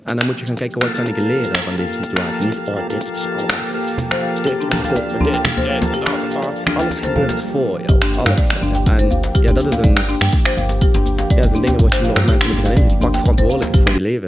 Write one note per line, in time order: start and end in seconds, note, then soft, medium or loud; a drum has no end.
0.08 7.85 F3 medium
0.08 7.85 A#3 medium
0.08 7.85 G4 medium
0.08 kick loud
0.08 shaker medium
0.21 finger snap medium
0.21 shaker soft
0.46 shaker medium
0.57 kick medium
0.57 shaker medium
0.71 shaker soft
0.81 0.92 A#3 medium
0.81 0.93 F4 medium
0.81 0.92 A4 medium
0.81 finger snap medium
0.94 1.76 A#3 medium
0.94 1.76 F4 medium
0.94 1.76 A4 medium
0.94 shaker medium
1.06 kick loud
1.06 shaker medium
1.19 shaker soft
1.44 shaker medium
1.55 finger snap medium
1.55 kick medium
1.55 shaker medium
1.68 shaker soft
1.79 2.74 A#3 medium
1.79 2.74 F4 medium
1.79 2.74 A4 medium
1.93 shaker medium
2.03 kick loud
2.03 shaker medium
2.16 finger snap loud
2.16 shaker soft
2.41 shaker medium
2.52 kick loud
2.52 shaker medium
2.66 shaker soft
2.76 2.88 A#3 medium
2.76 2.88 F4 medium
2.76 2.87 A4 medium
2.90 3.72 A#3 medium
2.90 3.72 F4 medium
2.90 3.72 A4 medium
2.90 shaker medium
3.01 kick loud
3.01 shaker medium
3.15 shaker soft
3.39 shaker medium
3.50 finger snap medium
3.50 kick loud
3.50 shaker medium
3.63 shaker soft
3.74 4.69 A#3 medium
3.74 4.69 F4 medium
3.74 4.69 A4 medium
3.87 shaker medium
3.98 kick loud
3.98 low conga medium
3.98 shaker medium
4.11 4.22 C5 medium
4.11 finger snap medium
4.11 muted conga soft
4.11 shaker soft
4.23 4.30 F5 medium
4.36 shaker medium
4.47 4.59 G4 medium
4.47 kick loud
4.47 muted conga soft
4.47 shaker medium
4.60 4.66 D4 medium
4.60 shaker soft
4.72 4.83 A#3 medium
4.72 4.83 F4 medium
4.72 4.83 A4 medium
4.72 finger snap medium
4.72 high conga loud
4.72 djembe tone medium
4.84 5.67 A#3 medium
4.84 5.67 F4 medium
4.84 5.67 A4 loud
4.84 4.96 F5 medium
4.84 djembe slap medium
4.84 muted conga soft
4.84 shaker medium
4.96 5.08 D5 medium
4.96 kick loud
4.96 djembe tone medium
4.96 shaker medium
5.09 shaker soft
5.20 5.32 D4 medium
5.20 muted conga soft
5.20 djembe tone medium
5.20 high conga medium
5.20 djembe bass medium
5.34 5.40 G5 medium
5.34 djembe slap medium
5.34 shaker medium
5.45 finger snap medium
5.45 kick loud
5.45 high conga loud
5.45 low conga loud
5.45 shaker medium
5.57 5.68 C5 loud
5.57 muted conga soft
5.57 djembe bass medium
5.57 shaker soft
5.69 6.64 A#3 medium
5.69 6.64 F4 medium
5.69 6.64 A4 medium
5.69 5.76 F5 medium
5.82 djembe slap loud
5.82 djembe tone medium
5.82 high conga medium
5.82 shaker medium
5.94 6.06 G4 loud
5.94 kick loud
5.94 shaker medium
6.06 6.13 D4 medium
6.06 finger snap loud
6.06 muted conga soft
6.06 shaker soft
6.31 6.42 F5 medium
6.31 shaker medium
6.42 6.54 D5 medium
6.42 kick loud
6.42 muted conga soft
6.42 shaker medium
6.56 shaker soft
6.67 6.78 A#3 medium
6.67 6.78 D4 medium
6.67 6.78 F4 medium
6.67 6.78 A4 medium
6.67 finger snap medium
6.67 high conga loud
6.67 djembe tone medium
6.79 7.40 A#3 medium
6.79 7.40 F4 medium
6.79 7.40 A4 loud
6.79 6.86 G5 medium
6.79 djembe slap medium
6.79 muted conga soft
6.79 shaker medium
6.91 kick loud
6.91 swell medium
6.91 djembe tone medium
6.91 high conga medium
6.91 shaker medium
7.03 7.15 C5 medium
7.03 djembe slap loud
7.03 shaker soft
7.16 7.23 F5 medium
7.16 muted conga soft
7.16 high conga medium
7.16 djembe tone medium
7.16 low conga medium
7.29 djembe slap loud
7.29 shaker medium
7.88 8.20 G1 loud
7.88 13.98 F3 medium
7.88 13.98 A#3 medium
7.88 8.01 G4 medium
7.88 13.98 G4 medium
7.88 kick loud
7.88 closed hi-hat medium
7.88 shaker soft
8.02 8.08 D4 medium
8.02 finger snap medium
8.02 closed hi-hat soft
8.14 shaker medium
8.26 8.34 G2 medium
8.26 8.37 F5 medium
8.26 finger snap medium
8.26 closed hi-hat soft
8.26 shaker medium
8.38 8.49 D5 medium
8.38 kick loud
8.38 closed hi-hat medium
8.38 shaker soft
8.50 finger snap medium
8.50 closed hi-hat soft
8.62 8.93 G1 medium
8.62 8.74 D4 medium
8.62 djembe tone medium
8.62 shaker medium
8.75 8.81 G5 medium
8.75 closed hi-hat soft
8.75 djembe slap medium
8.75 shaker soft
8.86 kick loud
8.86 closed hi-hat medium
8.86 djembe tone medium
8.86 shaker soft
8.99 9.29 G1 medium
8.99 9.10 C5 medium
8.99 closed hi-hat soft
9.11 9.18 F5 medium
9.11 djembe tone medium
9.11 djembe bass medium
9.11 shaker medium
9.23 closed hi-hat soft
9.23 djembe slap loud
9.23 shaker soft
9.35 9.47 G4 loud
9.35 kick loud
9.35 closed hi-hat medium
9.35 shaker soft
9.48 9.56 G1 medium
9.48 9.54 D4 medium
9.48 closed hi-hat soft
9.48 djembe bass medium
9.60 shaker medium
9.72 9.83 F5 medium
9.72 closed hi-hat soft
9.72 djembe slap loud
9.72 djembe tone loud
9.72 shaker medium
9.84 10.15 G1 loud
9.84 9.95 D5 loud
9.84 kick loud
9.84 closed hi-hat medium
9.84 shaker soft
9.97 finger snap medium
9.97 closed hi-hat soft
10.09 10.20 D4 medium
10.09 shaker medium
10.21 10.29 G2 medium
10.21 10.28 G5 medium
10.21 finger snap medium
10.21 closed hi-hat soft
10.21 shaker soft
10.33 kick loud
10.33 closed hi-hat medium
10.33 shaker soft
10.45 10.56 C5 loud
10.45 finger snap loud
10.45 closed hi-hat soft
10.57 10.88 G1 medium
10.57 10.64 F5 medium
10.57 djembe tone medium
10.57 shaker loud
10.69 closed hi-hat soft
10.69 djembe slap medium
10.69 shaker medium
10.81 10.94 G4 loud
10.81 kick loud
10.81 closed hi-hat medium
10.81 djembe tone medium
10.81 shaker soft
10.94 11.25 G1 medium
10.94 11.01 D4 medium
10.94 closed hi-hat soft
10.94 djembe slap loud
11.06 djembe tone medium
11.06 shaker medium
11.18 11.30 F5 medium
11.18 closed hi-hat soft
11.18 djembe slap loud
11.18 shaker medium
11.30 11.42 D5 loud
11.30 kick loud
11.30 closed hi-hat medium
11.30 shaker soft
11.43 11.51 G1 medium
11.43 closed hi-hat soft
11.43 djembe bass medium
11.54 11.66 D4 medium
11.54 djembe tone medium
11.54 shaker loud
11.67 11.74 G5 medium
11.67 closed hi-hat soft
11.67 djembe slap loud
11.67 djembe bass medium
11.67 shaker medium
11.79 12.10 G1 loud
11.79 kick loud
11.79 closed hi-hat medium
11.79 shaker soft
11.92 12.03 C5 loud
11.92 finger snap medium
11.92 closed hi-hat soft
12.04 12.11 F5 medium
12.04 shaker loud
12.16 12.24 G2 medium
12.16 finger snap medium
12.16 closed hi-hat soft
12.16 shaker medium
12.28 12.40 G4 medium
12.28 kick loud
12.28 closed hi-hat medium
12.28 shaker soft
12.41 12.47 D4 medium
12.41 finger snap loud
12.41 closed hi-hat soft
12.52 12.83 G1 medium
12.52 djembe tone medium
12.52 shaker loud
12.65 12.76 F5 medium
12.65 closed hi-hat soft
12.65 djembe slap medium
12.65 shaker medium
12.76 12.88 D5 loud
12.76 kick loud
12.76 closed hi-hat medium
12.76 djembe tone medium
12.76 shaker soft
12.90 13.20 G1 medium
12.90 closed hi-hat soft
13.01 13.13 D4 medium
13.01 djembe tone medium
13.01 djembe bass medium
13.01 shaker loud
13.14 13.20 G5 medium
13.14 closed hi-hat soft
13.14 djembe slap loud
13.14 shaker medium
13.26 kick loud
13.26 closed hi-hat medium
13.26 shaker soft
13.38 13.46 G1 medium
13.38 13.49 C5 loud
13.38 closed hi-hat soft
13.38 djembe bass medium
13.50 13.57 F5 medium
13.50 shaker medium
13.62 closed hi-hat soft
13.62 djembe slap loud
13.62 djembe tone loud
13.62 shaker medium
13.74 13.98 G1 loud
13.74 13.86 G4 loud
13.74 kick loud
13.74 closed hi-hat medium
13.74 shaker soft
13.87 13.93 D4 medium
13.87 finger snap medium
13.87 closed hi-hat soft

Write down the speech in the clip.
En dan moet je gaan kijken, wat kan ik leren van deze situatie? Niet, oh, dit is allemaal... Dit overkomt me, dit, en dit en dat en dat. Alles gebeurt voor jou, alles. Ja, ja. En ja, dat is een... Ja, dat zijn dingen wat, je, wat mensen moeten gaan inzien. Pak verantwoordelijkheid voor je leven.